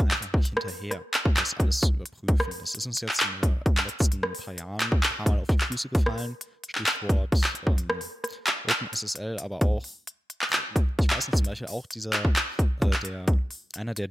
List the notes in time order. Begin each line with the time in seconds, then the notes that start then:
0.11 clap, closed hi-hat
0.22 closed hi-hat
0.34 kick
0.45 closed hi-hat
0.57 cross-stick
0.68 open hi-hat
0.91 cross-stick, closed hi-hat
1.14 clap, closed hi-hat
1.25 kick
1.37 clap, closed hi-hat
1.60 kick, closed hi-hat
1.83 kick, closed hi-hat
2.06 closed hi-hat
2.28 kick, closed hi-hat
2.40 cross-stick
2.51 open hi-hat
2.75 closed hi-hat
2.97 closed hi-hat
3.09 clap
3.20 clap, closed hi-hat
3.43 kick, closed hi-hat
3.66 kick, closed hi-hat
3.77 clap, closed hi-hat
3.89 closed hi-hat
4.00 kick
4.12 closed hi-hat
4.23 cross-stick
4.35 open hi-hat
4.58 closed hi-hat
4.80 clap, closed hi-hat
4.92 kick
5.03 clap, closed hi-hat
5.26 kick, closed hi-hat
5.49 kick, closed hi-hat
5.61 clap, closed hi-hat
5.72 closed hi-hat
5.95 kick, closed hi-hat
6.06 cross-stick
6.18 open hi-hat
6.41 closed hi-hat
6.64 closed hi-hat
6.75 clap
6.86 clap, closed hi-hat
7.09 kick, closed hi-hat
7.32 kick, closed hi-hat
7.44 clap, closed hi-hat
7.55 closed hi-hat
7.67 kick
7.78 closed hi-hat
7.90 cross-stick
8.01 open hi-hat
8.24 cross-stick, closed hi-hat
8.47 clap, closed hi-hat
8.70 clap, closed hi-hat
8.93 closed hi-hat
9.15 closed hi-hat
9.38 closed hi-hat
9.61 kick, closed hi-hat
9.84 open hi-hat
10.07 closed hi-hat
10.30 closed hi-hat
10.42 clap
10.53 clap, closed hi-hat
10.76 kick, closed hi-hat
10.99 kick, closed hi-hat
11.10 clap, closed hi-hat
11.22 closed hi-hat
11.33 kick
11.44 closed hi-hat
11.67 open hi-hat
11.91 closed hi-hat
12.13 clap, closed hi-hat
12.25 kick
12.36 clap, closed hi-hat
12.59 kick, closed hi-hat
12.82 kick, closed hi-hat
12.93 clap, closed hi-hat
13.05 closed hi-hat
13.28 kick, closed hi-hat
13.51 open hi-hat
13.74 closed hi-hat
13.96 closed hi-hat